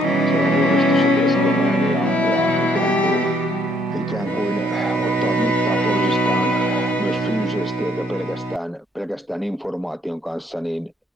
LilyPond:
<<
  \new Staff \with { instrumentName = "Cello" } { \time 3/4 \key b \major \tempo 4 = 42 cis'4. e'8 g'8 r8 | b'2. | }
  \new Staff \with { instrumentName = "Cello" } { \clef bass \time 3/4 \key b \major g16 e16 g16 e16 g16 e16 g16 e16 g16 e16 g16 e16 | dis'2. | }
  \new Staff \with { instrumentName = "Cello" } { \clef bass \time 3/4 \key b \major e4 g8 fis8 e8 r8 | fis2. | }
  \new Staff \with { instrumentName = "Cello" } { \clef bass \time 3/4 \key b \major b,2. | b,2. | }
>>